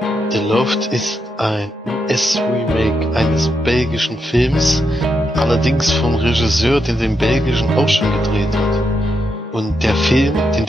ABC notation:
X:1
M:4/4
L:1/16
Q:"Swing 16ths" 1/4=90
K:Ebmix
V:1 name="Hollow-body jazz guitar"
[A,GBc]3 [A,GBc]2 z6 [A,GBc]3 [A,GBe] z | [E,EGd]3 [E,EGd]2 z6 [E,EGd]3 [E,EGe] z | [E,EGd]3 [E,EGd]2 z6 [E,EGd]3 [E,EGe] z | [A,GBc]3 [A,GBc]2 z6 [A,GBc]3 [A,GBe] z |]
V:2 name="Fingered electric bass" clef=bass
z16 | E,,6- E,, z3 B,,,3 z D,, z | E,,2 z E,,4- E,, B,,,2 B,,,4 G,, z | A,,,6- A,,, z3 E,,3 z E,, z |]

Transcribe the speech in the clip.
The Loft ist ein US-Remake eines belgischen Films, allerdings vom Regisseur, der den belgischen auch schon gedreht hat. Und der Film, den